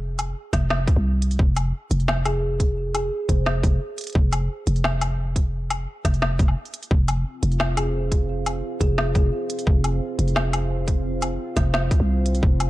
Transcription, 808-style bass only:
Already playing: F1
0.53 F1
0.96 C2
1.39 F1
1.91 F1
3.29 F1
3.63 F1
4.15 F1
4.67 F1
6.05 F1
6.39 F1
6.91 F1
7.43 F1
8.81 F1
9.15 F1
9.67 F1
10.19 F1
11.57 F1
12.00 C2
12.43 F1

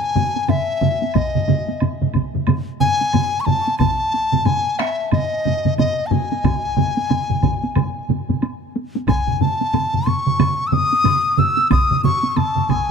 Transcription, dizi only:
Already playing: G#5
0.50 E5
1.16 D#5
2.80 G#5
3.40 C#6
3.45 A5
3.79 A5
4.46 G#5
4.79 E5
5.13 D#5
5.79 D#5
6.06 A5
6.11 G#5
9.09 G#5
9.41 A5
10.08 C#6
10.67 E6
10.73 D#6
11.39 E6
11.72 D#6
12.04 C#6
12.32 C#6
12.37 A5
12.70 G#5

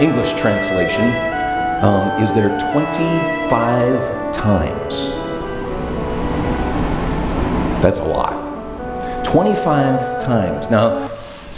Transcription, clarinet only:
Already playing: G4
0.89 E4
1.79 D4
2.72 E4
3.65 F#4
4.61 G4
5.65 F#4
6.73 F#4
7.26 E4
7.77 F#4
8.30 G4
8.81 F#4
10.66 A4

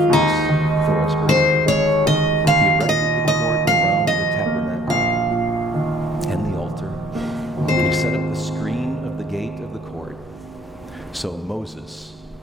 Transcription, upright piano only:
Already playing: D#3 G#3
0.10 D#2
0.48 D#3
0.87 G#3
1.27 D#3
1.66 G#3
2.06 D#3
2.44 D#2
2.83 A#2
3.25 D#3
3.65 F3
4.46 A#3
4.87 A#1
5.31 A#2
5.74 D#3
6.19 F3
7.15 A#3
7.56 G#1 D#2
7.64 D#3 G#3
7.71 C4 F4

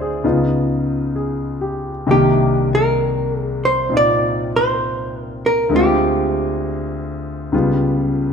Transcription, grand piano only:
Already playing: D2 D3 G#3 C4 F4 C5 D5 E5
0.01 G#4
0.24 C#2 C#3 B3 D#4 F4
1.16 G#4
1.61 G4
2.07 C2 C3 D#3 A#3 D4
3.89 A#2 C4 D#4 F4
5.69 D2 D3 G#3
5.73 C4 F4
7.52 C#2 C#3 G3 B3 F4

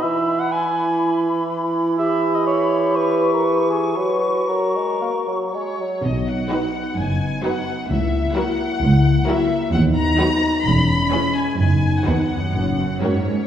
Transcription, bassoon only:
0.03 E3
3.96 F#3
4.48 F#3
4.75 G#3
5.01 A#3
5.27 F#3
5.54 G#3
5.80 F#3

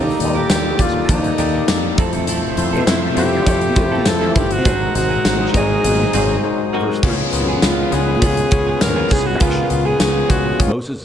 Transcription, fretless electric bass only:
Already playing: D#2
0.20 D#2
0.49 D#2
0.79 D#2
1.09 D#2
1.39 D#2
1.68 F2
1.98 F2
2.57 F2
2.87 F2
3.17 F2
3.46 F2
3.76 F2
4.06 F2
4.36 G1
4.65 G#1
4.95 G#1
5.25 G#1
5.54 G#1
5.84 G#1
6.14 G#1
7.03 C#2
7.33 C#2
7.63 C#2
7.92 C#2
8.22 C#2
8.52 C#2
8.82 D#2
9.11 C2
9.41 C#2
9.70 C#2
10.00 C#2
10.30 C#2
10.59 C#2

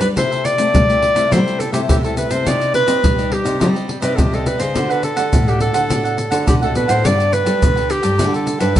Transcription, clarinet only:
0.01 B4
0.18 C5
0.45 D5
1.32 C5
1.60 A4
1.73 G4
1.90 G4
2.04 A4
2.18 B4
2.31 C5
2.48 D5
2.75 B4
3.33 G4
4.02 B4
4.15 G4 A4
4.34 A4
4.47 B4
4.60 C5
4.91 B4
5.04 A4
5.48 G4
5.61 A4
6.48 G4
6.64 A4
6.76 B4
6.90 C5
7.06 D5
7.33 B4
7.91 G4
8.35 A4
8.61 B4

